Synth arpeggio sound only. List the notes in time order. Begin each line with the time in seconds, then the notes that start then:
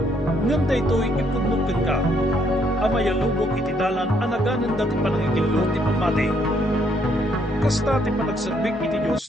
0.27 E3
0.57 F#2
0.86 F#2
1.15 C#3
1.45 C#3
1.74 A#2
2.04 E3
2.33 F#2
2.62 F#2
2.92 C#3
3.21 C#3
3.51 A#2
3.80 F#3
4.09 G#2
4.39 G#2
4.68 D#3
4.98 D#3
5.27 B2
5.57 F#3
5.86 G#2
6.15 G#2
6.45 D#3
6.74 D#3
7.04 B2
7.33 F#3
7.62 G#2
7.92 G#2
8.21 D#3
8.51 G#3
8.80 E3
9.10 B3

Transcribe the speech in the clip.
Ngam daytoy ipudnok ken ka, amaya lubog iti dalan anaganen dati panangikillo ti pamati. Kasta ti panagserbik iti Diyos